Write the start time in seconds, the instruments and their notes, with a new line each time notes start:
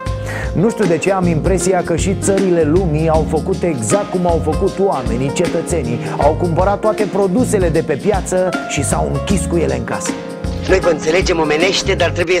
Already playing: reed electric piano C5
0.06 picked electric bass G#1, tonewheel organ G#3 C4 F4, kick, closed hi-hat, shaker
0.29 shaker
0.44 kick, closed hi-hat
0.68 reed electric piano A#4, shaker
0.83 reed electric piano G#4, finger snap, closed hi-hat, shaker
0.85 finger snap, snare
1.07 shaker
1.21 picked electric bass A#1, reed electric piano F3 A#3 C4, closed hi-hat, shaker
1.45 reed electric piano G4, kick, closed hi-hat, shaker
1.60 reed electric piano F4, closed hi-hat, shaker
1.85 muted picked electric bass stroke, shaker
1.98 picked electric bass G1, kick, closed hi-hat, shaker
2.22 reed electric piano D#4, snare, closed hi-hat, shaker
2.37 finger snap, snare, closed hi-hat, shaker
2.59 picked electric bass G#1, shaker
2.76 picked electric bass C#2, kick, closed hi-hat, shaker
2.98 shaker
3.14 picked electric bass D#2, tonewheel organ D#3 C#4 F4 G#4, reed electric piano F3 G#3 C#4, kick, closed hi-hat, shaker
3.37 shaker
3.52 closed hi-hat, shaker
3.77 shaker
3.90 reed electric piano D#5, finger snap, closed hi-hat, shaker
3.93 finger snap, snare
4.14 shaker
4.29 picked electric bass F2, kick, closed hi-hat, shaker
4.52 reed electric piano C5, kick, shaker
4.67 closed hi-hat, shaker
4.92 snare, shaker
5.06 reed electric piano F3 G#3 C#4, kick, closed hi-hat, shaker
5.10 snare
5.29 reed electric piano A#4, closed hi-hat, shaker
5.44 reed electric piano G#4, finger snap, closed hi-hat, shaker
5.47 finger snap, muted picked electric bass stroke, snare
5.66 shaker
5.70 picked electric bass D#2
5.84 picked electric bass D#3, closed hi-hat, shaker
6.06 reed electric piano G4, closed hi-hat, shaker
6.21 picked electric bass G#1, tonewheel organ G#3 C4 F4, reed electric piano A#4, kick, closed hi-hat, shaker
6.44 shaker
6.59 kick, closed hi-hat
6.83 reed electric piano F4, closed hi-hat, shaker
6.98 finger snap, closed hi-hat, shaker
7.00 finger snap, snare
7.22 shaker
7.37 picked electric bass A#1, reed electric piano F3 A#3 C4, closed hi-hat, shaker
7.60 kick, shaker
7.75 closed hi-hat, shaker
7.99 snare, shaker
8.14 kick, closed hi-hat, shaker
8.18 snare
8.37 closed hi-hat, shaker
8.47 reed electric piano E5
8.53 reed electric piano F5, finger snap, snare, closed hi-hat, shaker
8.74 picked electric bass G1, shaker
8.92 picked electric bass C#2, kick, closed hi-hat, shaker
9.14 reed electric piano C#5, closed hi-hat, shaker
9.29 picked electric bass D#2, tonewheel organ D#3 C#4 G#4, reed electric piano F3 G#3 C#4, kick, closed hi-hat, shaker
9.53 shaker
9.69 closed hi-hat
9.92 reed electric piano C5, closed hi-hat, shaker
10.06 reed electric piano A#4, finger snap, closed hi-hat, shaker
10.09 finger snap, snare
10.29 shaker
10.44 picked electric bass F2, kick, closed hi-hat, shaker
10.68 reed electric piano G#4, kick, closed hi-hat, shaker
10.82 reed electric piano F3 G#3 C#4 G#4, closed hi-hat, shaker
11.07 snare, shaker
11.21 kick, closed hi-hat, shaker
11.44 reed electric piano C5, closed hi-hat, shaker
11.60 finger snap, closed hi-hat, shaker
11.62 finger snap, snare
11.81 shaker
11.85 picked electric bass C#2
11.98 picked electric bass G1, closed hi-hat, shaker
12.20 shaker